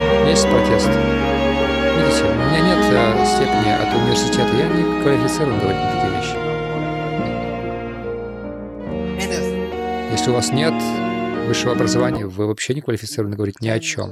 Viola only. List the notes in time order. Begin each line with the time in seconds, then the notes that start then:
Already playing: C#5
0.82 A#4
1.21 G#4
1.59 A#4
2.37 G#4
3.14 F#4
3.51 F4
3.91 D#4
4.71 G#4
5.53 A#4
10.54 G#4
10.93 F#4
11.34 G#4
11.74 F#4
12.13 G4